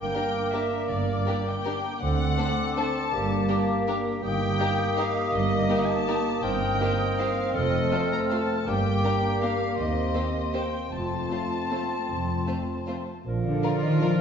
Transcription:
Already playing: bassoon A#3, french horn section A#3 D4, clarinet A#4, violin section G5, flute section D6
0.14 viola section A#3 D4, violin section G4 A#4
0.52 viola section A#3 D4, violin section G4 A#4 E5
0.89 double bass section G1, cello section G2, violin section D5
1.26 viola section A#3 D4, violin section G4 A#4
1.46 violin section G5
1.65 viola section A#3 D4, violin section G4 A#4
2.01 cello section D2, double bass section D2, bassoon C4, french horn section C4 D4, clarinet A4, violin section F#5, flute section D6
2.37 viola section A3 D4, violin section A4 C5
2.76 viola section A3 D4, violin section A4 C5 A5
3.13 double bass section G1, cello section G2, french horn section A#3, bassoon A#3, clarinet G4
3.49 viola section A#3 D4, violin section G4 A#4
3.87 viola section A#3 D4, violin section G4 A#4
4.23 double bass section G1, cello section G2, bassoon A#3, french horn section A#3 D#4, clarinet G4, violin section G5, flute section D#6
4.59 viola section A#3 D#4, violin section G4 A#4
4.97 viola section A#3 D#4, violin section G4 A#4 F5
5.33 double bass section G1, cello section G2, violin section D#5
5.69 viola section A#3 D#4, violin section G4 A#4
5.89 violin section A5
6.08 viola section A#3 D#4, violin section G4 A#4
6.43 double bass section G1, cello section G2, french horn section A#3 D#4, bassoon C4, clarinet A#4, violin section G5
6.81 viola section A#3 D#4, violin section G4 C5
7.18 viola section A#3 D#4, violin section G4 C5 F5
7.55 double bass section F1, cello section F2, french horn section A3 C4, clarinet A4, violin section D#5, flute section F6
7.92 viola section A3 F4, violin section A4 C5
8.12 violin section A#5
8.31 viola section A3 F4, violin section A4 C5 A5
8.66 double bass section G1, cello section G2, bassoon A#3, french horn section A#3 D4, clarinet G4, violin section G5, flute section D6
9.03 viola section A#3 D4, violin section G4 A#4
9.41 viola section A#3 D4, violin section G4 A#4 F5
9.77 double bass section D#2, cello section D#2, french horn section C4, violin section D#5, flute section C6
10.14 viola section A#3 C4, violin section G4 C5
10.54 viola section A#3 C4, violin section G4 C5 G5
10.91 double bass section F1, cello section F2, french horn section A3 C4, bassoon C4, clarinet F4, violin section A5, flute section C6
11.30 viola section A3 C4, violin section F4 C5
11.71 viola section A3 C4, violin section F4 C5
12.09 double bass section F1, cello section F2
12.47 viola section A3 C4, violin section F4 C5
12.87 viola section A3 C4, violin section F4 C5
13.25 double bass section A#1, bassoon F3, french horn section D4 F4, clarinet A#4
13.43 cello section D3, flute section D5
13.63 viola section F4, violin section F4 A#4 D5
13.82 cello section D#3, flute section D#5
14.01 cello section F3, violin section F4 A#4 D5, flute section F5

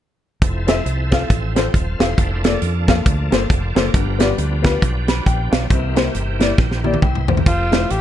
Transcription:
0.42 fingered electric bass F1, tonewheel organ F3 C4 E4 A4, kick, closed hi-hat
0.67 grand piano C4 F4 A4 E5, snare, closed hi-hat
0.86 fingered electric bass C2, closed hi-hat
1.11 grand piano C4 F4 A4 F5, kick, snare, closed hi-hat
1.30 fingered electric bass A1, kick, closed hi-hat
1.56 grand piano C4 F4 A4 C5, tonewheel organ G5, snare, closed hi-hat
1.74 fingered electric bass D#1, tonewheel organ A4 F5, kick, closed hi-hat
1.99 fingered electric bass E1, grand piano C4 F4 A4 F5, tonewheel organ E4 C5, snare, closed hi-hat
2.17 fingered electric bass F1, tonewheel organ F3 A#3 D4 A4, kick, closed hi-hat
2.44 grand piano A#3 F4 A4 D5, snare, closed hi-hat
2.62 fingered electric bass F2, closed hi-hat
2.87 grand piano A#3 F4 A4 F5, kick, snare, closed hi-hat
3.06 fingered electric bass D2, kick, closed hi-hat
3.31 fingered electric bass G1, grand piano A#3 F4 A4 C5, tonewheel organ A5, snare, closed hi-hat
3.41 tonewheel organ F5
3.50 fingered electric bass F1, tonewheel organ C4 A4 D5, kick, closed hi-hat
3.75 fingered electric bass F#1, grand piano A#3 F4 A4 C5, tonewheel organ D4 A#4, snare, closed hi-hat
3.94 fingered electric bass G1, grand piano G2, tonewheel organ F3 B3 D4 G4, kick, closed hi-hat
4.19 grand piano B3 F4 G4 D5, snare, closed hi-hat
4.38 fingered electric bass D2, closed hi-hat
4.62 grand piano B3 F4 G4 B4, kick, snare, closed hi-hat
4.82 fingered electric bass B1, kick, closed hi-hat
5.08 grand piano B5, snare, closed hi-hat
5.26 fingered electric bass A#1, grand piano G5, kick, closed hi-hat
5.52 fingered electric bass B1, grand piano F5, snare, closed hi-hat
5.70 fingered electric bass C2, grand piano C3, tonewheel organ E3 A#3 C4 G4, kick, closed hi-hat
5.95 grand piano A#3 E4 G4 C5, snare, closed hi-hat
6.15 fingered electric bass G1, closed hi-hat
6.39 grand piano A#3 E4 G4 D5, snare, closed hi-hat
6.58 fingered electric bass A#1, kick, snare
6.71 snare
6.84 grand piano A#3 E4 G4 D5, high tom
6.94 high tom
7.02 fingered electric bass C2, tonewheel organ E4 C5, grand piano G5, kick, mid tom
7.15 mid tom
7.28 tonewheel organ A#3 G4, grand piano C5, floor tom
7.37 floor tom
7.46 fingered electric bass F1, tonewheel organ F3 C4 A4 E5, tenor saxophone F4, kick, closed hi-hat
7.71 grand piano A3 E4 F4 C5, snare, closed hi-hat
7.90 fingered electric bass A1, tenor saxophone G4, closed hi-hat

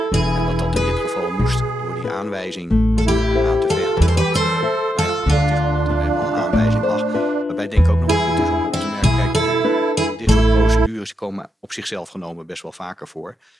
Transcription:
Already playing: twelve-string acoustic guitar A4
0.12 upright bass E1, nylon-string guitar E3, accordion E4, twelve-string acoustic guitar G#4
0.74 nylon-string guitar E4 G#4 B4, accordion G#4, twelve-string acoustic guitar B4
1.39 upright bass B1, nylon-string guitar B2
2.04 nylon-string guitar E4 G#4 B4
2.70 upright bass A1, nylon-string guitar A3
2.96 accordion F4, twelve-string acoustic guitar A4
3.05 accordion E4, twelve-string acoustic guitar G4
3.35 nylon-string guitar A4 C5 E5
3.69 accordion F4, twelve-string acoustic guitar A4
3.97 upright bass E2, nylon-string guitar E3, accordion E4
4.02 accordion A4, twelve-string acoustic guitar B4
4.08 twelve-string acoustic guitar C5
4.17 accordion G4, twelve-string acoustic guitar B4
4.32 accordion A4, twelve-string acoustic guitar C5
4.62 nylon-string guitar A4 C5 E5
4.95 accordion F4, twelve-string acoustic guitar A4
5.26 upright bass D2, nylon-string guitar D3, accordion D4, twelve-string acoustic guitar F4
5.89 nylon-string guitar D4 F4 E5
6.22 nylon-string guitar F5
6.37 nylon-string guitar E5
6.53 upright bass A1, nylon-string guitar A3 D5
6.83 nylon-string guitar C5
7.14 nylon-string guitar D4 F4 B4 E5
7.76 upright bass E2, nylon-string guitar E3
8.07 accordion E4, twelve-string acoustic guitar G#4
8.38 nylon-string guitar D4 E4 G#4
8.70 accordion C4, twelve-string acoustic guitar E4
9.02 upright bass B1, nylon-string guitar B2, accordion E4, twelve-string acoustic guitar G#4
9.34 accordion E4, twelve-string acoustic guitar A4
9.64 nylon-string guitar D4 E4 B4
9.97 accordion E4, twelve-string acoustic guitar G#4
10.27 upright bass A1, nylon-string guitar A3, accordion E4, twelve-string acoustic guitar A4

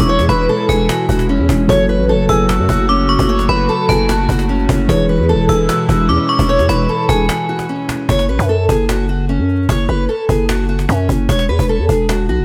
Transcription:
Already playing: analog synth pad B2 E3 G#3 E4, tine electric piano E3 E4 G#4 B4
0.00 808-style bass E1
0.09 steel-string acoustic guitar C#5, cajon slap
0.19 808-style bass E2, cajon slap
0.29 808-style bass E1, steel-string acoustic guitar B4, synth bell B5, cajon slap
0.42 cajon slap
0.49 steel-string acoustic guitar A4, cajon slap
0.56 cajon slap
0.62 cajon slap
0.69 808-style bass E1, steel-string acoustic guitar G#4, synth bell G#5, cajon bass
0.84 cajon slap
0.89 steel-string acoustic guitar F#4, cajon slap
1.09 808-style bass E1, steel-string acoustic guitar F#4, cajon bass
1.16 cajon slap
1.19 cajon slap
1.22 cajon slap
1.29 steel-string acoustic guitar C#4
1.36 808-style bass E2, cajon slap
1.42 cajon slap
1.49 808-style bass E1, cajon bass, cajon slap
1.68 808-style bass F#1, analog synth pad C#3 F#3 A3 F#4, tine electric piano F#3 F#4 A4 C#5, steel-string acoustic guitar C#5, cajon bass
1.89 steel-string acoustic guitar B4, cajon slap
1.96 808-style bass A1, cajon slap
2.02 cajon slap
2.09 steel-string acoustic guitar A4, cajon slap
2.14 808-style bass F#1
2.29 808-style bass F#1, steel-string acoustic guitar G#4, synth bell E6, cajon bass
2.49 steel-string acoustic guitar F#4, cajon slap
2.59 808-style bass F#2
2.69 808-style bass F#1, steel-string acoustic guitar F#4, cajon bass
2.89 steel-string acoustic guitar C#4, synth bell D6, cajon slap
3.09 synth bell C#6, cajon slap
3.19 808-style bass F#1, cajon bass
3.29 steel-string acoustic guitar C#5
3.39 cajon slap
3.49 808-style bass F#1, steel-string acoustic guitar B4, synth bell B5
3.69 steel-string acoustic guitar A4, cajon slap
3.89 808-style bass F#1, steel-string acoustic guitar G#4, synth bell A5, cajon bass
4.09 steel-string acoustic guitar F#4, cajon slap
4.29 808-style bass F#1, steel-string acoustic guitar F#4, cajon bass
4.39 cajon slap
4.49 steel-string acoustic guitar C#4, cajon slap
4.54 cajon slap
4.59 cajon slap
4.64 cajon slap
4.69 808-style bass F#1, cajon bass, cajon slap
4.88 808-style bass E1, analog synth pad B2 E3 G#3 E4, tine electric piano E3 E4 G#4 B4, steel-string acoustic guitar C#5, cajon bass
5.09 steel-string acoustic guitar B4, cajon slap
5.16 808-style bass E2, cajon slap
5.22 cajon slap
5.29 steel-string acoustic guitar A4, cajon slap
5.34 808-style bass E1
5.49 808-style bass E1, steel-string acoustic guitar G#4, synth bell E6, cajon bass
5.69 steel-string acoustic guitar F#4, cajon slap
5.89 808-style bass E1, steel-string acoustic guitar F#4, cajon bass
6.09 808-style bass E2, steel-string acoustic guitar C#4, synth bell D6, cajon slap
6.29 synth bell C#6, cajon slap
6.39 808-style bass E1, cajon bass
6.49 steel-string acoustic guitar C#5, cajon slap
6.59 808-style bass E2, cajon slap
6.69 808-style bass E1, steel-string acoustic guitar B4, synth bell B5, cajon slap
6.76 cajon slap
6.82 cajon slap
6.89 steel-string acoustic guitar A4, cajon slap
6.96 cajon slap
7.02 cajon slap
7.09 808-style bass E1, steel-string acoustic guitar G#4, synth bell G#5, cajon bass
7.14 cajon slap
7.19 cajon slap
7.24 cajon slap
7.29 steel-string acoustic guitar F#4, cajon slap
7.49 steel-string acoustic guitar F#4, cajon slap
7.56 cajon slap
7.59 cajon slap
7.62 cajon slap
7.69 steel-string acoustic guitar C#4, cajon slap
7.76 cajon slap
7.82 cajon slap
7.89 cajon slap
8.09 808-style bass F#1, steel-string acoustic guitar C#5, cajon bass
8.19 cajon slap
8.29 808-style bass A1, steel-string acoustic guitar B4, cajon slap
8.39 808-style bass F#2, cajon bass
8.49 steel-string acoustic guitar A4
8.69 808-style bass F#1, steel-string acoustic guitar G#4, cajon bass
8.82 cajon slap
8.89 steel-string acoustic guitar F#4, cajon slap
9.09 steel-string acoustic guitar F#4
9.29 steel-string acoustic guitar C#4, cajon slap
9.39 808-style bass F#2
9.49 cajon slap
9.56 cajon slap
9.62 cajon slap
9.69 808-style bass F#1, steel-string acoustic guitar C#5, cajon bass
9.89 808-style bass F#1, steel-string acoustic guitar B4, cajon slap
10.09 steel-string acoustic guitar A4, cajon slap
10.29 808-style bass F#1, steel-string acoustic guitar G#4, cajon bass
10.49 steel-string acoustic guitar F#4, cajon slap
10.54 cajon slap
10.59 cajon slap
10.64 cajon slap
10.69 steel-string acoustic guitar F#4, cajon slap
10.79 cajon slap
10.89 808-style bass F#2, steel-string acoustic guitar C#4, cajon bass
11.09 808-style bass F#1, cajon bass
11.29 808-style bass E1, steel-string acoustic guitar C#5, cajon bass
11.39 cajon slap
11.49 808-style bass E2, steel-string acoustic guitar B4, cajon slap
11.59 808-style bass E1, cajon bass
11.69 steel-string acoustic guitar A4, cajon slap
11.79 808-style bass E2
11.89 808-style bass E1, steel-string acoustic guitar G#4, cajon bass
12.02 cajon slap
12.09 steel-string acoustic guitar F#4, cajon slap
12.29 808-style bass B1, steel-string acoustic guitar F#4
12.39 808-style bass E1

